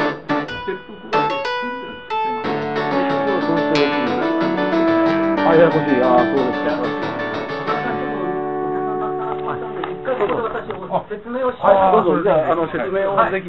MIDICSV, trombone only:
0, 0, Header, 1, 2, 480
1, 0, Start_track
1, 0, Key_signature, 2, "major"
1, 0, Tempo, 654308
1, 1791, Time_signature, 4, 2, 24, 8
1, 8926, End_track
2, 0, Start_track
2, 0, Title_t, "Trombone"
2, 0, Program_c, 0, 57
2, 6, Note_on_c, 0, 62, 85
2, 59, Note_off_c, 0, 62, 0
2, 219, Note_on_c, 0, 62, 93
2, 281, Note_off_c, 0, 62, 0
2, 835, Note_on_c, 0, 62, 90
2, 892, Note_off_c, 0, 62, 0
2, 1792, Note_on_c, 0, 57, 76
2, 2126, Note_off_c, 0, 57, 0
2, 2141, Note_on_c, 0, 61, 94
2, 2480, Note_off_c, 0, 61, 0
2, 2509, Note_on_c, 0, 62, 97
2, 2987, Note_on_c, 0, 59, 82
2, 2998, Note_off_c, 0, 62, 0
2, 3092, Note_on_c, 0, 64, 94
2, 3103, Note_off_c, 0, 59, 0
2, 3342, Note_off_c, 0, 64, 0
2, 3352, Note_on_c, 0, 62, 87
2, 3458, Note_off_c, 0, 62, 0
2, 3462, Note_on_c, 0, 64, 107
2, 3918, Note_off_c, 0, 64, 0
2, 3939, Note_on_c, 0, 62, 95
2, 4414, Note_on_c, 0, 64, 81
2, 4425, Note_off_c, 0, 62, 0
2, 4658, Note_off_c, 0, 64, 0
2, 4663, Note_on_c, 0, 62, 78
2, 5358, Note_off_c, 0, 62, 0
2, 5625, Note_on_c, 0, 66, 80
2, 8032, Note_off_c, 0, 66, 0
2, 8926, End_track
0, 0, End_of_file